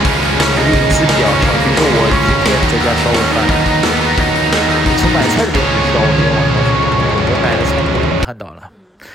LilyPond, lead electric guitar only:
\new Staff \with { instrumentName = "Lead electric guitar" } { \time 4/4 \key des \major \tempo 4 = 174 r4 <des' des''>8 <ees' ees''>2 <des' des''>8 | <bes bes'>4 <aes aes'>4 <des' des''>4 r4 | r4 <des' des''>8 <ees' ees''>8 <ees' ees''>4 <ces' ces''>4 | <ees' ees''>2. r4 |
des''1~ | des''1 | }